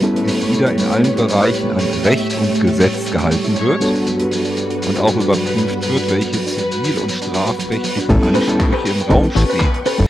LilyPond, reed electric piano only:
\new Staff \with { instrumentName = "Reed electric piano" } { \time 4/4 \key a \mixolydian \tempo 4 = 119 <g b cis' e' a'>1~ | <g b cis' e' a'>2.~ <g b cis' e' a'>8 <g b d' fis' a'>8~ | <g b d' fis' a'>1~ | <g b d' fis' a'>2.~ <g b d' fis' a'>8 r8 |
<g b cis' e' a'>8. <g b cis' e' a'>8 r8. <g b cis' e' a'>16 r4. <g b cis' e' a'>16 | }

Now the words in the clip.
sich wieder in allen Bereichen an Recht und Gesetz gehalten wird und auch überprüft wird, welche zivil- und strafrechtlichen Ansprüche im Raum stehen